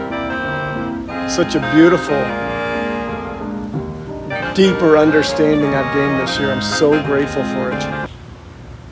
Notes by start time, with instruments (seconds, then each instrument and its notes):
0.09 upright piano A#3 C4 E4, saxophone section A#3 E4 G4 D5
0.30 saxophone section A#3 E4 G4 C5
0.42 upright piano G1
0.75 upright piano A#3 C4 E4
1.08 upright piano F2, saxophone section C4 F4 G#4 D#5
1.42 upright piano G#3 D#4 F4
1.62 saxophone section D#4 G#4 C5 F5
1.75 upright piano C2
2.07 upright piano G#3 D#4 F4, saxophone section C4 F4 G#4 D#5
2.30 saxophone section A#3 F4 G#4 D5
2.41 upright piano A#1
2.74 upright piano G#3 A#3 D4
3.07 upright piano F1
3.40 upright piano G#3 A#3 D4
3.73 upright piano D#2
4.07 upright piano G3 D4 D#4
4.31 saxophone section A#3 D#4 G4 D5
4.39 upright piano A#1, saxophone section G#3 D4 F4 C5
4.64 saxophone section G3 D4 D#4 A#4
4.72 upright piano G3 D4 D#4
5.06 upright piano A#1, saxophone section G#3 C#4 F4 C5
5.28 saxophone section A#3 F4 G#4 C#5
5.38 upright piano G#3 A#3 C#4
5.52 saxophone section D5
5.62 saxophone section C#4 G4 A#4 D#5
5.71 upright piano D#2
6.05 upright piano F3 G3 C4 C#4 D#4
6.27 saxophone section D#4 G#4 C5 F5
6.38 upright piano G#2
6.70 upright piano G#3 C4 F4, saxophone section D#4 G#4 C5 F5
6.92 saxophone section C4 F4 G#4 D#5
7.03 upright piano D#2, saxophone section C4 F4 G#4 D#5
7.37 upright piano G#3 C4 F4
7.70 upright piano D2, saxophone section C4 F4 G#4 D5
7.91 saxophone section G#3 D4 F4 C5
8.03 upright piano C4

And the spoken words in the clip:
Such a beautiful, deeper understanding I've gained this year. I'm so grateful for it.